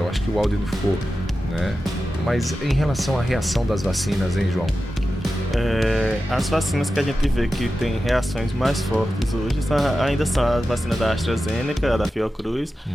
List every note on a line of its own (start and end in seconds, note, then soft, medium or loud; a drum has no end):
0.00 0.25 G2 loud
0.16 kick loud
0.16 ride medium
0.43 0.69 G1 loud
0.43 kick loud
0.43 ride soft
0.72 0.98 G1 loud
0.72 snare loud
0.72 ride medium
0.72 tambourine medium
1.01 1.26 F#1 loud
1.01 ride soft
1.29 1.54 E1 loud
1.29 kick loud
1.29 ride medium
1.57 1.82 E1 loud
1.57 ride soft
1.86 2.11 E1 loud
1.86 snare loud
1.86 ride medium
1.86 tambourine medium
2.14 2.52 E2 loud
2.14 ride soft
2.43 ride medium
2.70 2.96 E1 loud
2.70 kick medium
2.70 ride soft
2.98 3.24 E1 loud
2.98 snare loud
2.98 ride medium
2.98 tambourine medium
3.27 3.52 E1 loud
3.27 ride soft
3.55 3.80 F#1 loud
3.55 kick loud
3.55 ride medium
3.83 4.09 F#1 medium
3.83 ride soft
4.12 4.37 F#1 loud
4.12 snare loud
4.12 ride medium
4.12 tambourine medium
4.40 4.78 F#2 loud
4.40 ride soft
4.69 kick medium
4.69 ride medium
4.96 5.22 F#1 loud
4.96 kick medium
4.96 ride soft
5.25 5.51 F#1 medium
5.25 snare loud
5.25 ride medium
5.25 tambourine medium
5.53 5.79 E1 loud
5.53 kick loud
5.53 ride soft
5.82 6.07 G1 loud
5.82 kick loud
5.82 crash loud
6.11 6.36 G1 loud
6.11 ride soft
6.39 6.70 G1 loud
6.39 snare loud
6.39 ride medium
6.39 tambourine medium
6.67 7.05 G2 medium
6.67 ride soft
6.95 ride medium
7.23 7.49 G1 loud
7.23 kick loud
7.23 ride soft
7.52 7.78 G1 loud
7.52 snare loud
7.52 ride medium
7.52 tambourine medium
7.81 8.06 F#1 medium
7.81 ride soft
8.09 8.34 G1 loud
8.09 kick loud
8.09 ride medium
8.37 8.62 G1 medium
8.37 ride medium
8.65 8.90 G1 loud
8.65 snare loud
8.65 ride medium
8.65 tambourine medium
8.94 9.31 G2 loud
8.94 ride soft
9.22 kick loud
9.22 ride medium
9.50 9.75 G1 loud
9.50 kick loud
9.50 ride medium
9.78 10.04 G1 loud
9.78 snare loud
9.78 ride medium
9.78 tambourine medium
10.07 10.35 F#1 loud
10.07 ride soft
10.35 10.60 E1 loud
10.35 kick loud
10.35 ride medium
10.63 10.88 E1 loud
10.63 ride soft
10.91 11.17 E1 loud
10.91 snare loud
10.91 ride medium
10.91 tambourine medium
11.20 11.57 E2 loud
11.20 ride soft
11.48 ride medium
11.76 12.02 E1 loud
11.76 kick loud
11.76 ride soft
12.05 12.09 E1 loud
12.05 snare loud
12.05 ride medium
12.05 tambourine medium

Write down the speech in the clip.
Eu acho que o áudio não ficou, né? Mas em relação à reação das vacinas, hein, João? É, as vacinas que a gente vê que tem reações mais fortes hoje são- ainda são a vacina da AstraZeneca, a da Fiocruz